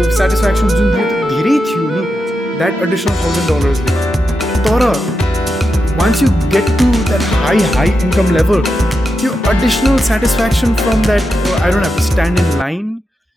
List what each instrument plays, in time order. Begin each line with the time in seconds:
Already playing: sub bass A1, grand piano A3 C4 E4 G4 C5, ambient pad A3 C4 G4, alto saxophone B4
0.03 shaker
0.16 alto saxophone A4, shaker
0.30 shaker
0.41 grand piano A3 C4 E4 G4 B4, shaker
0.51 grand piano C5
0.56 shaker
0.69 alto saxophone B4, shaker
0.92 ambient pad G3 A#3 F4 A5, grand piano A#3 D4 F4, swell
0.96 grand piano G4 A5, alto saxophone A#4
1.23 alto saxophone A4
1.90 alto saxophone B4
2.02 alto saxophone A#4
3.06 log drum bass E2, ambient pad E3 G3 D4 F#4, grand piano F#3 D4 E4 F#4 B4, kick, crash, low conga, shaker
3.13 grand piano G3
3.22 shaker
3.34 open hi-hat, low bongo, shaker
3.48 log drum bass D2, cross-stick, shaker
3.61 kick, high bongo, shaker
3.75 shaker
3.86 log drum bass E2, grand piano G3 D4 E4 F#4 C5, cross-stick, open hi-hat, shaker
3.96 grand piano D5
4.02 shaker
4.14 log drum bass D2, kick, low conga, shaker
4.28 low bongo, shaker
4.39 grand piano G3 D4 E4 F#4 A4, cross-stick, open hi-hat, shaker
4.49 grand piano B4
4.55 log drum bass B1, low bongo, shaker
4.67 kick, clap, high bongo, low conga, shaker
4.81 cross-stick, shaker
4.94 open hi-hat, shaker
5.08 low bongo
5.19 log drum bass E2, grand piano G3 D4 E4 F#4 B4, kick, low conga, shaker
5.34 shaker
5.47 open hi-hat, low bongo, shaker
5.61 log drum bass D2, cross-stick, shaker
5.73 kick, high bongo, shaker
5.87 shaker
5.98 log drum bass B1, grand piano G3 D4 E4 F#4 D5, open hi-hat, shaker
6.14 cross-stick, shaker
6.27 log drum bass E2, kick, low conga, shaker
6.40 low bongo, shaker
6.51 grand piano G3 D4 E4 F#4 A4, cross-stick, open hi-hat, shaker
6.67 log drum bass D2, cross-stick, low bongo, shaker
6.79 kick, clap, high bongo, low conga, shaker
6.93 snare, shaker
7.05 log drum bass D2, grand piano G3 D4 E4 F#4 D5, cross-stick, open hi-hat, shaker
7.20 snare, low bongo
7.31 log drum bass A1, grand piano A3 C4 E4 G4 B4, ambient pad A3 C4, kick, low conga, shaker
7.47 shaker
7.59 open hi-hat, low bongo, shaker
7.73 log drum bass G1, cross-stick, shaker
7.86 kick, high bongo, shaker
8.00 shaker
8.11 log drum bass C2, grand piano A3 C4 E4 G4 C5, cross-stick, open hi-hat, shaker
8.26 shaker
8.39 log drum bass B1, kick, low conga, shaker
8.53 low bongo, shaker
8.64 grand piano A3 C4 E4 G4 B4, cross-stick, open hi-hat, shaker
8.79 log drum bass A1, low bongo, shaker
8.92 kick, clap, high bongo, low conga, shaker
9.06 cross-stick, shaker
9.19 open hi-hat, shaker
9.33 low bongo
9.43 log drum bass G1, ambient pad G3 A#3 F4 A4, grand piano A3 D4 F4 G4 A4, kick, low conga, shaker
9.50 grand piano A#3
9.59 high bongo, shaker
9.72 open hi-hat, low bongo, shaker
9.85 log drum bass G1, cross-stick, shaker
9.98 kick, clap, high bongo, shaker
10.12 shaker
10.23 log drum bass F1, grand piano A#3 D4 F4 G4 C5, open hi-hat, shaker
10.39 cross-stick, shaker
10.51 log drum bass A1, kick, low conga, shaker
10.65 kick, low bongo, shaker
10.76 grand piano A3 D4 F4 G4 C5, cross-stick, open hi-hat, shaker
10.83 grand piano A#3
10.92 log drum bass G1, cross-stick, low bongo, shaker
11.04 kick, clap, high bongo, low conga, shaker
11.18 snare, shaker
11.29 log drum bass G1, grand piano A#3 D4 F4 G4 C5, cross-stick, open hi-hat, high bongo, shaker
11.45 snare, low bongo, shaker
11.56 log drum bass E2, ambient pad E3 G3 D4 F#4, grand piano G3 D4 E4 F#4 B4, kick, low conga, shaker
11.72 shaker
11.84 open hi-hat, low bongo, shaker
11.98 log drum bass D2, cross-stick, shaker
12.11 kick, high bongo, shaker
12.24 shaker
12.36 log drum bass E2, grand piano G3 D4 E4 F#4 B4, cross-stick, open hi-hat, shaker
12.51 shaker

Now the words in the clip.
सेटिस्फ्याक्सन जुन दियो त धेरै थियो नि। द्याट एडिसनल थाउजन्ड डलर्सले तर once you get to that high high income level त्यो additional satisfaction from that I don't have to stand in line